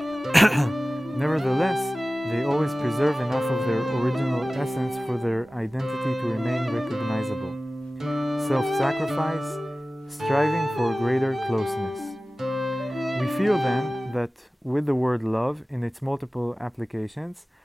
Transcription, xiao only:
0.00 0.26 D4 medium
0.25 0.54 C5 medium
0.52 1.03 D4 medium
1.03 1.13 E4 soft
1.11 1.39 D4 medium
1.39 1.96 G4 medium
1.95 2.53 E4 medium
2.52 3.07 D4 medium
3.33 4.15 C5 medium
4.14 4.40 E4 medium
4.41 4.54 G4 medium
4.55 5.21 G4 medium
5.81 6.39 C5 medium
6.38 6.65 E4 medium
6.66 6.94 D4 medium
6.92 7.47 C5 medium
8.01 8.56 D4 medium
8.55 8.83 G4 medium
8.82 9.11 E4 medium
9.09 9.52 D4 medium
9.51 9.64 G4 medium
10.20 10.77 A4 medium
10.76 11.31 G4 medium
11.32 11.39 G4 medium
11.38 11.46 A4 medium
11.44 11.58 G4 medium
11.59 12.01 G4 medium
11.99 12.13 D4 medium
12.40 12.81 C5 medium
12.80 12.93 D5 medium
12.93 13.19 E4 medium
13.22 13.50 D4 medium
13.49 14.04 G4 medium

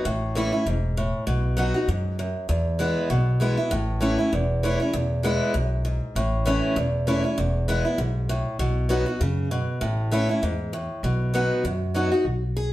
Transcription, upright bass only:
0.05 0.49 A1 medium
0.66 1.10 E1 medium
1.27 1.71 B1 medium
1.88 2.32 F#2 medium
2.49 2.93 E2 medium
3.10 3.54 B1 medium
3.71 4.15 A1 medium
4.33 4.76 E1 medium
4.94 5.38 E1 medium
5.55 5.98 B1 medium
6.15 6.59 A1 medium
6.76 7.20 E1 medium
7.38 7.81 E1 medium
7.98 8.42 B1 medium
8.59 9.03 B1 medium
9.21 9.64 F#2 medium
9.81 10.25 A1 loud
10.42 10.86 E2 medium
11.03 11.47 B1 medium
11.64 12.08 F#2 medium
12.25 12.69 B1 medium

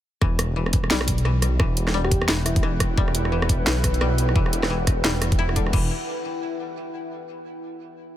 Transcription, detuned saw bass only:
0.22 0.89 E1 medium
0.91 1.58 B1 loud
1.60 2.28 E1 medium
2.28 2.96 E1 loud
2.98 3.65 E1 loud
3.67 4.34 B1 loud
4.36 5.03 E1 loud
5.05 5.72 E1 loud
5.73 5.89 E1 medium

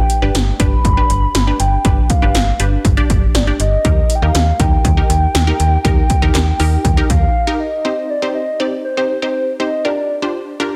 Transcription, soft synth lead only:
0.00 0.35 G5 loud
0.60 1.61 B5 loud
1.60 2.09 G5 loud
2.10 3.06 F5 loud
3.35 3.46 D5 medium
3.60 4.17 D#5 loud
4.15 4.24 G5 medium
4.22 4.61 F5 loud
4.60 7.09 G5 loud
7.10 7.61 F5 loud
7.60 8.11 D#5 loud
8.10 8.34 D5 loud
8.35 8.61 D#5 loud
8.60 8.84 C5 medium
8.85 9.08 C5 medium
9.10 9.56 C5 loud
9.60 9.86 D#5 medium
9.85 10.35 D5 medium

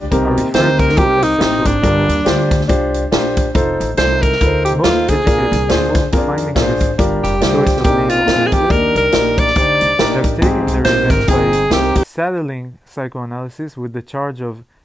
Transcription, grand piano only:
0.11 0.76 C3 medium
0.11 0.45 C4 medium
0.11 0.45 D#4 medium
0.11 0.45 G4 medium
0.11 0.45 A#4 medium
0.54 0.88 C4 medium
0.54 0.88 D#4 medium
0.54 0.88 G4 medium
0.54 0.61 G#4 medium
0.61 0.91 A#4 medium
0.97 1.31 C4 medium
0.97 1.31 D#4 medium
0.97 1.31 G4 medium
0.97 1.31 A#4 medium
1.40 1.73 C4 medium
1.40 1.74 D#4 medium
1.40 1.74 G4 medium
1.40 1.74 C5 medium
1.82 2.47 G2 medium
1.82 2.16 D4 medium
1.82 2.16 F4 medium
1.82 2.17 G4 medium
1.82 2.17 A#4 medium
2.25 2.59 D4 medium
2.25 2.59 F4 medium
2.25 2.59 G4 medium
2.25 2.60 C5 loud
2.68 3.02 D4 medium
2.68 3.02 F4 medium
2.68 3.02 G4 medium
2.68 3.03 C5 medium
3.12 3.45 D4 medium
3.12 3.45 F4 medium
3.12 3.46 G4 medium
3.12 3.18 A#4 medium
3.18 3.48 C5 medium
3.54 3.88 D#4 medium
3.54 3.88 F4 medium
3.54 3.89 A4 medium
3.54 3.89 C5 medium
3.97 4.31 D#4 medium
3.97 4.31 F4 medium
3.97 4.31 A4 medium
3.97 4.04 D5 medium
4.03 4.34 D#5 medium
4.40 4.74 D#4 medium
4.40 4.74 F4 medium
4.40 4.74 A4 medium
4.40 4.47 B4 medium
4.47 4.77 C5 medium
4.84 5.17 D#4 medium
4.84 5.17 F4 medium
4.84 5.18 A4 medium
4.84 4.91 B4 medium
4.90 5.20 C5 medium
5.26 5.91 A#2 medium
5.26 5.60 D4 medium
5.26 5.60 F4 medium
5.26 5.60 G#4 medium
5.26 5.61 A#4 medium
5.69 6.03 D4 medium
5.69 6.03 F4 medium
5.69 6.03 G#4 medium
5.69 6.03 C5 loud
6.12 6.19 C4 medium
6.12 6.46 F4 medium
6.12 6.46 G#4 medium
6.12 6.46 A#4 medium
6.17 6.48 D4 medium
6.55 6.89 D4 medium
6.55 6.89 F4 medium
6.55 6.89 G#4 medium
6.55 6.62 A#4 medium
6.62 6.92 C5 medium
6.98 7.63 G2 medium
6.98 7.32 D4 medium
6.98 7.32 F4 medium
6.98 7.32 G4 medium
6.98 7.32 A#4 medium
7.40 7.74 D4 medium
7.40 7.74 F4 medium
7.40 7.75 G4 medium
7.40 7.48 A#4 medium
7.47 7.78 C5 medium
7.84 8.48 A#2 medium
7.84 8.17 C4 medium
7.84 7.90 D4 soft
7.84 8.18 G#4 medium
7.84 8.18 A#4 medium
7.89 8.20 D#4 medium
8.26 8.60 C4 medium
8.26 8.60 D#4 medium
8.26 8.60 G#4 medium
8.26 8.61 A#4 medium
8.69 9.34 D#3 medium
8.69 9.03 D4 medium
8.69 9.03 D#4 medium
8.69 9.04 G4 medium
8.69 9.04 A#4 medium
9.12 9.46 D4 medium
9.12 9.46 D#4 medium
9.12 9.19 F#4 soft
9.12 9.46 A#4 medium
9.18 9.49 G4 medium
9.55 9.89 D4 medium
9.55 9.89 D#4 medium
9.55 9.89 G4 medium
9.55 9.90 C5 medium
9.98 10.32 D4 medium
9.98 10.32 D#4 medium
9.98 10.32 G4 medium
9.98 10.33 A#4 medium
10.41 11.06 G#2 medium
10.41 10.75 C4 medium
10.41 10.75 D#4 medium
10.41 10.75 G4 medium
10.41 10.76 G#4 medium
10.84 11.18 C4 medium
10.84 11.18 D#4 medium
10.84 11.18 G4 medium
10.84 11.18 A#4 medium
11.27 11.61 C4 medium
11.27 11.61 D#4 medium
11.27 11.62 G#4 medium
11.27 11.61 G5 medium
11.70 12.03 C4 medium
11.70 12.03 D#4 medium
11.70 12.03 G4 medium
11.70 12.03 A#4 medium

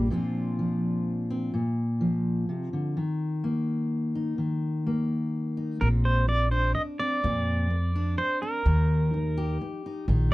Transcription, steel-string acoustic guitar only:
0.10 1.52 A#2 medium
0.10 0.59 F3 soft
0.10 1.29 C4 medium
0.10 1.52 D4 medium
0.10 2.97 F4 medium
0.59 1.51 F3 medium
1.30 1.51 C4 soft
1.54 2.49 A#2 medium
2.01 2.93 F3 medium
2.49 2.73 C3 medium
2.73 2.97 D3 soft
2.97 4.37 D#3 medium
3.44 4.86 A#3 medium
4.15 4.36 D#4 soft
4.38 5.81 D#3 medium
4.87 5.79 A#3 medium
5.57 5.78 D#4 soft
5.81 6.27 A#2 medium
5.81 6.99 C4 medium
6.27 muted steel-string acoustic guitar stroke medium
6.52 7.20 D4 soft
6.75 muted steel-string acoustic guitar stroke medium
7.00 7.21 C4 medium
7.24 7.69 A#2 medium
7.24 8.41 C4 medium
7.70 muted steel-string acoustic guitar stroke medium
7.95 8.63 D4 medium
8.18 muted steel-string acoustic guitar stroke medium
8.42 8.63 C4 medium
8.66 9.14 D#3 medium
8.66 9.85 D#4 medium
9.14 muted steel-string acoustic guitar stroke medium
9.37 10.06 G4 medium
9.61 muted steel-string acoustic guitar stroke medium
9.86 10.06 D#4 medium
10.08 10.33 D#3 medium
10.08 10.33 D#4 medium

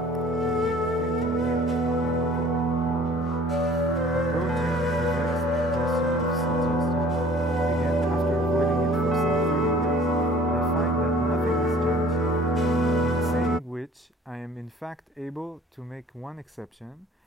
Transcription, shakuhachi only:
0.00 1.23 A4 medium
1.22 1.67 B4 loud
1.67 2.99 B4 medium
3.50 3.98 D5 loud
3.96 4.43 C5 loud
4.42 5.34 B4 loud
5.32 5.76 D5 medium
5.74 6.22 C5 loud
6.20 6.88 B4 loud
7.11 8.04 B4 loud
8.03 8.95 G4 loud
8.93 9.85 A4 loud
9.83 10.52 B4 loud
10.77 12.14 A4 loud
12.12 12.54 B4 medium
12.55 13.46 B4 loud
13.45 13.60 A4 medium

